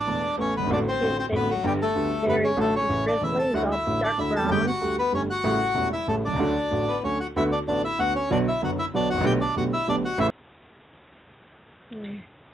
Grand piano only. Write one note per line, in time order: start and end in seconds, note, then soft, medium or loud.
0.07 0.20 E1 soft
0.07 0.20 E2 soft
0.07 0.20 E3 soft
0.07 0.20 A3 soft
0.07 0.20 B3 soft
0.07 0.20 A4 soft
0.38 0.51 A1 soft
0.38 0.51 A2 medium
0.38 0.51 E3 soft
0.38 0.51 A3 soft
0.38 0.52 B3 soft
0.38 0.52 A4 soft
0.57 0.62 F#1 soft
0.63 0.66 G1 medium
0.67 0.70 G#1 medium
0.67 0.83 A1 medium
0.67 0.83 A2 medium
0.67 0.83 D3 medium
0.67 0.83 A3 medium
0.67 0.84 C4 medium
0.67 0.83 F#4 medium
1.02 1.15 A1 soft
1.02 1.15 A2 soft
1.02 1.15 D3 soft
1.02 1.15 A3 soft
1.02 1.15 C4 soft
1.02 1.15 F#4 soft
1.32 1.46 A1 medium
1.32 1.45 A2 medium
1.32 1.46 D3 soft
1.32 1.46 A3 soft
1.32 1.46 C4 soft
1.32 1.46 F#4 soft
1.64 1.77 G1 medium
1.64 1.77 G2 medium
1.64 1.77 D3 medium
1.64 1.77 G3 medium
1.64 1.77 B3 medium
1.64 1.78 G4 medium
1.95 2.09 D2 medium
1.95 2.09 D3 medium
1.95 2.09 G3 soft
1.95 2.09 B3 soft
1.95 2.09 G4 soft
2.26 2.40 G1 medium
2.26 2.40 G2 soft
2.26 2.40 D3 soft
2.26 2.40 G3 soft
2.26 2.40 B3 soft
2.26 2.40 G4 soft
2.57 2.71 A1 medium
2.57 2.71 A2 medium
2.57 2.71 D3 medium
2.57 2.71 F#3 medium
2.57 2.71 A3 medium
2.57 2.71 F#4 medium
2.89 3.03 A1 soft
2.89 3.03 A2 soft
2.89 3.03 C#3 soft
2.89 3.03 E3 soft
2.89 3.03 A3 soft
2.89 3.03 E4 soft
3.21 3.35 E1 soft
3.21 3.35 E2 soft
3.21 3.35 C#3 soft
3.21 3.35 E3 soft
3.21 3.35 A3 soft
3.21 3.36 E4 soft
3.54 3.67 D2 medium
3.54 3.68 D3 medium
3.54 3.68 F#3 medium
3.54 3.67 A3 medium
3.54 3.68 E4 medium
3.87 4.00 A1 soft
3.87 4.00 A2 soft
3.87 4.00 D3 soft
3.87 4.00 F#3 soft
3.87 4.00 A3 soft
3.87 4.00 E4 soft
4.18 4.32 D2 soft
4.18 4.32 D3 soft
4.18 4.31 F#3 soft
4.18 4.31 A3 soft
4.18 4.32 E4 soft
4.39 4.42 E2 soft
4.39 4.46 F2 medium
4.45 4.63 G1 medium
4.45 4.50 F#2 medium
4.45 4.63 G2 medium
4.45 4.63 D3 medium
4.45 4.63 G3 medium
4.45 4.63 A3 medium
4.49 4.63 G4 medium
4.81 4.95 D2 soft
4.81 4.95 D3 soft
4.81 4.94 G3 soft
4.81 4.95 A3 soft
4.81 4.95 G4 soft
5.12 5.26 G1 medium
5.12 5.26 G2 medium
5.12 5.26 D3 soft
5.12 5.26 G3 soft
5.12 5.26 A3 soft
5.12 5.26 G4 soft
5.44 5.57 A1 medium
5.44 5.57 A2 medium
5.44 5.57 C#3 medium
5.44 5.57 G3 medium
5.44 5.57 A3 medium
5.44 5.57 E4 medium
5.75 5.88 E1 medium
5.75 5.88 E2 medium
5.75 5.88 C#3 soft
5.75 5.89 G3 soft
5.75 5.89 A3 soft
5.75 5.89 E4 soft
6.07 6.21 A1 medium
6.07 6.21 A2 medium
6.07 6.20 C#3 soft
6.07 6.21 G3 soft
6.07 6.21 A3 soft
6.07 6.21 E4 soft
6.28 6.31 B1 soft
6.33 6.36 C2 medium
6.33 6.39 C#2 medium
6.39 6.52 D2 medium
6.39 6.52 D3 medium
6.39 6.52 F#3 medium
6.39 6.52 A3 medium
6.39 6.53 F#4 medium
6.71 6.85 A1 soft
6.71 6.84 A2 soft
6.71 6.84 D3 soft
6.71 6.84 F#3 soft
6.71 6.84 A3 soft
6.71 6.85 F#4 soft
7.04 7.17 D2 medium
7.04 7.17 D3 soft
7.04 7.17 F#3 soft
7.04 7.17 A3 soft
7.04 7.17 F#4 soft
7.36 7.49 D2 medium
7.36 7.49 D3 medium
7.36 7.49 A3 medium
7.36 7.49 B3 medium
7.36 7.49 F#4 medium
7.68 7.81 A1 soft
7.68 7.81 A2 medium
7.68 7.81 D3 soft
7.68 7.81 A3 soft
7.68 7.81 B3 soft
7.68 7.81 F#4 soft
7.99 8.12 D2 medium
7.99 8.12 D3 medium
7.99 8.12 A3 soft
7.99 8.12 B3 soft
7.99 8.12 F#4 medium
8.30 8.44 B1 medium
8.30 8.44 B2 medium
8.30 8.43 D3 medium
8.30 8.44 F#3 medium
8.30 8.44 B3 medium
8.30 8.44 F#4 medium
8.62 8.75 F#1 medium
8.62 8.75 F#2 medium
8.62 8.75 D3 medium
8.62 8.75 F#3 soft
8.62 8.75 B3 soft
8.62 8.75 F#4 soft
8.94 9.07 B1 medium
8.94 9.07 B2 medium
8.94 9.06 D3 medium
8.94 9.07 F#3 soft
8.94 9.07 B3 soft
8.94 9.07 F#4 medium
9.13 9.17 G#1 medium
9.13 9.21 A1 medium
9.21 9.24 A#1 medium
9.21 9.37 B1 loud
9.21 9.37 B2 medium
9.21 9.37 D3 medium
9.21 9.37 A3 medium
9.21 9.37 B3 medium
9.21 9.38 G4 medium
9.56 9.70 B1 medium
9.56 9.69 B2 medium
9.56 9.69 D3 soft
9.56 9.69 A3 soft
9.56 9.69 B3 soft
9.56 9.70 G4 medium
9.87 10.01 B1 medium
9.87 10.01 B2 medium
9.87 10.01 D3 medium
9.87 10.01 A3 soft
9.87 10.01 B3 soft
9.87 10.01 G4 medium
10.18 10.30 A1 medium
10.18 10.30 A2 medium
10.18 10.30 C#3 medium
10.18 10.30 E3 medium
10.18 10.30 A3 medium
10.18 10.30 E4 medium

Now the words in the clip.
He's he's he's very he's grizzly. He's all dark brown. Mm.